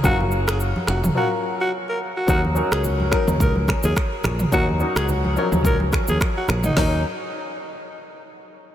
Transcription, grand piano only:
0.03 F#3 C#4 F4 A#4
1.15 F#3 C#4 F4 A#4
2.27 F#3 C#4 D#4 A#4
2.55 F#3 C#4 D#4 A#4
3.11 F#3 C#4 D#4 A#4
4.52 F#3 C#4 D#4 A#4
4.79 F#3 C#4 D#4 F#4
5.36 F3 C#4 D#4 C#5
5.42 F#3
6.77 F#3 C#4 D#4 A#4

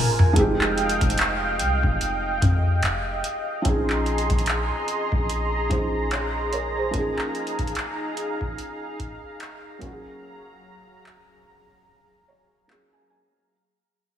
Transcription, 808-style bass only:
Already playing: F#1
0.36 F1
1.01 F1
1.60 C2
1.83 F1
2.42 F2
2.83 F1
3.65 A#1
4.30 A#1
5.12 A#1
5.70 A#1

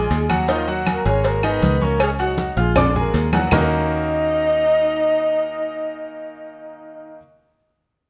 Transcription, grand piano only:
Already playing: G#3 G#4 G#5
0.29 F#3 F#4 F#5
0.48 D#3 D#4 D#5
0.67 F#3 F#4 F#5
1.05 G#3 G#4 G#5
1.44 D#3 D#4 D#5
1.82 C#4 C#5 C#6
2.20 F#4 F#5 F#6
2.57 F4 F5 F6
2.77 D4 D5 D6
2.96 G#3 G#4 G#5
3.34 F#3 F#4 F#5
3.52 D#3 A#3 C#4 D#4 F#4 A#4

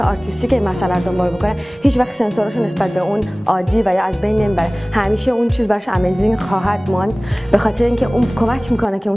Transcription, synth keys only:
Already playing: D#3 F#3 C#4 F5
0.72 D#3 F#3 C#4 F4
2.30 D#3 F#3 C#4 F4
2.54 D#3 F#3 C#4 F4
4.37 C#3 G#3 B3 F#4
5.94 C#3 G#3 B3 F#4
6.84 C#3 G#3 A#3 F4
7.99 C#3 G#3 A#3 F4

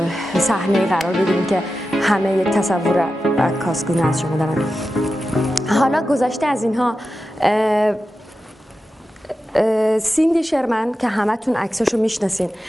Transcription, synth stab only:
Already playing: A3 C#4 E4 A4
0.35 A3 C#4 E4 C5
0.74 A3 C#4 E4 A4
1.14 A3 C#4 E4 A4
1.27 G#3 C#4 E4 G#4
1.93 G#3 C#4 E4 G#4
2.45 G#3 C#4 E4 G#4
2.85 G#3 C#4 E4 G#4
3.24 G#3 C#4 E4 G#4
3.38 C3 G#3 C4 D#4 G#4
4.03 C3 G#3 C4 D#4 G#4
4.56 C3 G#3 C4 D#4 G#4
4.95 C3 G#3 C4 D#4 G#4
5.35 C3 G#3 C4 D#4 F#4
5.73 G#3 C#4 E4
5.77 G#4

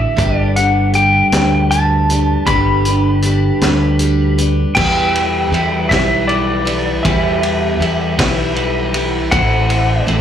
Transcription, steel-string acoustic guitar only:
Already playing: E4 F#4 A4
0.17 G3 D4 G4 B4
0.56 D4 G4 B4
0.94 G3 D4 G4 B4
1.32 G3 D4 G4 B4
1.71 G3 D4 G4 B4
2.09 D4 G4 B4
2.48 G3 D4 G4 B4
2.85 D4 G4 B4
3.24 G3 D4 G4 B4
3.63 G3 D4 G4 B4
4.00 G3 D4 G4 B4
4.38 D4 G4 B4
4.76 E3 G3 E4 G4 B4
5.52 G3 E4 G4 B4
5.92 E3 G3 E4 G4 B4
6.65 E4 G4 B4
7.05 E3 G3 E4 G4 B4
7.81 G3 E4 G4 B4
8.19 E3 G3 E4 G4 B4
8.94 E4 G4 B4
9.31 A2 E3 A3 C4 E4 C5
10.07 A3 C4 E4 C5

